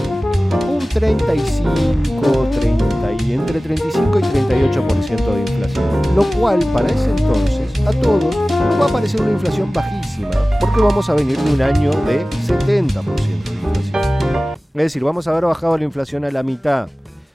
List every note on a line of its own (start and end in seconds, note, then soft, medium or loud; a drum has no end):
0.04 0.32 G2 medium
0.04 0.23 F4 medium
0.04 ride medium
0.22 0.37 G#4 loud
0.22 kick soft
0.33 0.61 F#2 medium
0.33 0.51 G4 medium
0.33 hi-hat pedal soft
0.33 ride medium
0.50 0.61 F3 medium
0.50 0.61 A#3 medium
0.50 0.62 D#4 medium
0.50 0.78 F4 loud
0.50 0.62 G#4 medium
0.50 0.62 D5 medium
0.50 ride soft
0.61 0.90 F2 medium
0.61 ride medium
0.79 snare soft
0.90 1.19 D2 medium
0.90 hi-hat pedal medium
0.90 ride medium
1.06 1.18 D3 medium
1.06 1.18 G3 medium
1.06 1.18 C4 medium
1.06 1.18 F4 medium
1.06 1.19 A#4 medium
1.06 kick medium
1.19 1.47 A#1 medium
1.19 1.36 A#4 loud
1.19 ride medium
1.36 1.51 G4 medium
1.36 snare soft
1.47 1.75 G1 loud
1.47 1.65 D4 medium
1.47 hi-hat pedal medium
1.47 ride medium
1.64 1.75 D3 medium
1.64 1.75 G3 medium
1.64 1.79 A#3 medium
1.64 1.75 C4 medium
1.64 1.76 F4 medium
1.64 1.76 A#4 medium
1.76 2.04 F1 medium
1.76 1.93 C4 medium
1.76 snare soft
1.76 ride medium
1.94 2.08 F3 soft
1.94 kick soft
2.05 2.33 A#1 medium
2.05 2.22 A#3 medium
2.05 hi-hat pedal medium
2.05 ride medium
2.21 2.32 D3 medium
2.21 2.32 G3 medium
2.21 2.33 C4 medium
2.21 2.36 D4 loud
2.21 2.33 F4 medium
2.21 2.33 A#4 medium
2.21 snare soft
2.33 2.61 G1 medium
2.33 2.53 C4 medium
2.33 ride medium
2.51 2.66 D4 medium
2.51 snare soft
2.61 2.90 G#1 medium
2.61 2.81 D#4 medium
2.61 hi-hat pedal soft
2.61 ride medium
2.79 2.90 D3 medium
2.79 2.90 G3 medium
2.79 2.90 C4 medium
2.79 3.19 F4 loud
2.79 2.90 F4 medium
2.79 2.91 A#4 medium
2.79 ride soft
2.90 3.00 A#1 medium
2.90 ride medium
3.00 3.09 G#1 medium
3.09 3.18 D#1 medium
3.19 3.35 C2 medium
3.19 hi-hat pedal medium
3.19 ride medium
3.36 3.47 C3 medium
3.36 3.47 F3 medium
3.36 3.47 A#3 medium
3.36 3.47 D#4 medium
3.36 3.48 G#4 medium
3.36 muted upright bass stroke soft
3.48 3.75 D#2 medium
3.48 ride medium
3.76 4.04 F2 medium
3.76 3.94 A#4 medium
3.76 hi-hat pedal medium
3.76 ride medium
3.94 4.04 C3 medium
3.94 4.04 F3 medium
3.94 4.04 A#3 medium
3.94 4.04 D#4 medium
3.94 4.08 G4 medium
3.94 4.04 G#4 medium
3.94 ride soft
4.05 4.32 G2 medium
4.05 4.21 G#4 medium
4.22 4.34 F4 medium
4.22 snare medium
4.33 4.60 G#2 medium
4.33 4.50 G4 loud
4.33 snare soft
4.33 hi-hat pedal medium
4.50 4.88 D3 medium
4.50 4.88 G3 medium
4.50 4.88 C4 medium
4.50 4.89 F4 medium
4.50 4.64 F#4 medium
4.50 4.89 A#4 medium
4.50 kick medium
4.50 crash medium
4.61 4.89 G2 medium
4.61 4.81 F4 loud
4.79 4.94 D#4 medium
4.89 5.06 F2 loud
4.89 5.09 D4 medium
4.89 hi-hat pedal medium
4.89 ride medium
5.07 5.72 A#3 medium
5.07 muted upright bass stroke soft
5.07 ride soft
5.18 5.34 A#1 medium
5.18 ride medium
5.34 muted upright bass stroke soft
5.46 5.74 C2 medium
5.46 hi-hat pedal soft
5.46 ride medium
5.64 kick soft
5.64 ride soft
5.75 6.02 D2 loud
5.75 5.91 C#3 medium
5.75 5.91 F#3 medium
5.75 5.92 B3 medium
5.75 5.92 E4 medium
5.75 5.92 A4 medium
5.75 ride medium
5.91 6.17 D3 medium
5.91 6.18 G3 medium
5.91 6.18 C4 medium
5.91 6.18 F4 medium
5.91 6.19 A#4 medium
6.03 6.19 C2 medium
6.03 hi-hat pedal medium
6.03 ride medium
6.20 6.35 G4 medium
6.20 snare medium
6.20 ride soft
6.32 6.48 A#1 medium
6.32 6.49 F4 medium
6.32 ride medium
6.50 6.64 D#4 loud
6.50 muted upright bass stroke soft
6.60 6.88 G#1 medium
6.60 6.79 D4 medium
6.60 hi-hat pedal medium
6.60 ride medium
6.78 6.89 D3 medium
6.78 6.89 G3 medium
6.78 6.93 B3 medium
6.78 6.89 C4 medium
6.78 6.89 F4 medium
6.78 6.89 A#4 medium
6.78 ride soft
6.89 7.16 G1 medium
6.89 7.10 C4 medium
6.89 ride medium
7.08 7.23 D4 loud
7.17 7.45 G#1 medium
7.17 hi-hat pedal soft
7.17 ride medium
7.21 7.39 D#4 loud
7.34 7.50 D4 loud
7.34 snare soft
7.34 ride soft
7.46 7.74 A#1 medium
7.46 7.65 C4 medium
7.46 ride medium
7.66 7.78 D#3 medium
7.74 8.03 C2 medium
7.74 7.95 G#3 medium
7.74 hi-hat pedal medium
7.74 ride medium
7.92 8.06 C4 medium
7.92 ride soft
8.03 8.31 D#2 medium
8.03 8.19 D3 medium
8.03 8.19 G3 medium
8.03 8.20 C4 medium
8.03 8.20 D4 medium
8.03 8.20 F4 medium
8.03 8.20 A#4 medium
8.03 ride medium
8.21 8.35 F4 loud
8.21 ride soft
8.32 8.60 F2 loud
8.32 8.49 G#4 loud
8.32 hi-hat pedal medium
8.32 ride medium
8.49 9.09 F4 loud
8.49 snare soft
8.49 ride medium
8.60 8.88 G2 medium
8.60 8.76 D#3 medium
8.60 8.76 G#3 medium
8.60 8.76 C#4 medium
8.60 8.76 F#4 medium
8.60 8.77 B4 medium
8.70 snare soft
8.78 9.03 D3 medium
8.78 9.03 G3 medium
8.78 9.03 C4 soft
8.78 9.04 F4 medium
8.78 9.04 A#4 medium
8.78 snare soft
8.88 9.17 G#2 medium
8.88 hi-hat pedal soft
8.88 ride medium
9.06 ride soft
9.17 9.46 G2 medium
9.17 9.33 D3 medium
9.17 9.34 G3 medium
9.17 9.34 C4 medium
9.17 9.34 F4 medium
9.17 ride medium
9.45 9.74 C2 medium
9.45 9.62 D#3 medium
9.45 9.63 G#3 medium
9.45 9.63 D4 soft
9.45 9.63 G4 medium
9.45 hi-hat pedal soft
9.45 ride medium
9.74 10.03 A#1 medium
9.74 10.19 G5 medium
9.74 ride medium
10.03 10.31 F1 medium
10.03 hi-hat pedal medium
10.03 ride medium
10.23 10.33 D#5 medium
10.32 10.59 G1 medium
10.32 10.51 D5 medium
10.32 ride medium
10.52 10.62 F5 medium
10.60 10.88 G#1 loud
10.60 10.71 A#5 medium
10.60 hi-hat pedal soft
10.60 ride medium
10.74 10.82 D6 loud
10.79 11.08 A#5 medium
10.79 ride soft
10.88 11.17 A#1 medium
10.88 ride medium
11.18 11.46 D2 medium
11.18 hi-hat pedal soft
11.18 ride medium
11.28 snare soft
11.35 11.46 F3 medium
11.35 11.46 A#3 medium
11.35 11.46 D#4 medium
11.35 11.47 G#4 medium
11.35 snare soft
11.35 ride soft
11.46 11.74 C2 medium
11.46 snare soft
11.46 ride medium
11.64 12.02 F4 medium
11.64 12.02 F5 loud
11.64 kick medium
11.75 12.02 G2 medium
11.75 hi-hat pedal medium
11.75 ride medium
11.92 12.03 D#3 medium
11.92 12.03 G#3 medium
11.92 12.04 D4 medium
11.92 12.04 G4 medium
11.92 ride medium
12.03 12.31 G#2 medium
12.03 12.32 D#4 medium
12.03 12.32 A#4 medium
12.03 12.32 D#5 medium
12.07 12.32 C5 medium
12.31 12.59 A#2 medium
12.31 snare soft
12.31 hi-hat pedal medium
12.31 ride medium
12.48 12.59 D3 medium
12.48 12.60 G3 medium
12.48 12.60 C4 medium
12.48 12.60 F4 medium
12.48 kick medium
12.48 ride soft
12.60 12.88 C3 medium
12.60 ride medium
12.89 13.17 G2 medium
12.89 hi-hat pedal medium
12.89 ride medium
13.06 13.17 D3 medium
13.06 13.17 G3 medium
13.06 13.17 C4 medium
13.06 13.18 F4 medium
13.17 13.44 G#2 medium
13.17 ride medium
13.45 13.55 A#2 medium
13.45 hi-hat pedal soft
13.45 ride medium
13.55 13.65 G#2 soft
13.62 13.73 D#2 medium
13.62 13.74 D#3 medium
13.62 13.74 G#3 medium
13.62 13.74 D4 medium
13.62 13.75 G4 medium
13.74 14.02 G2 medium
13.74 ride medium
13.94 14.31 G4 medium
13.94 14.31 A#4 medium
13.94 14.31 D5 medium
13.94 14.31 G5 loud
14.02 14.30 C2 medium
14.02 hi-hat pedal medium
14.02 ride medium
14.20 14.31 D3 medium
14.20 14.31 G3 medium
14.20 14.32 C4 medium
14.20 14.32 F4 medium
14.20 ride medium
14.30 14.54 D2 medium
14.30 14.54 D5 medium
14.30 14.54 F5 medium
14.34 14.54 F4 medium
14.34 14.54 A#4 medium